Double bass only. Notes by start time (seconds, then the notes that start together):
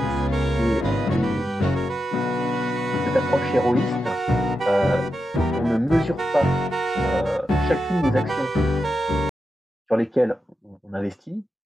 0.02 C#2
0.81 G#1
1.07 F#1
1.61 F#1
4.29 B1
4.82 F#1
5.35 E2
5.89 B1
6.42 F#1
6.96 C#2
7.49 D2
8.03 A1
8.56 D2
9.09 D2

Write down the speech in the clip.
c'est cette approche héroïste. si on ne mesure pas chacune des actions sur lesquelles on investit,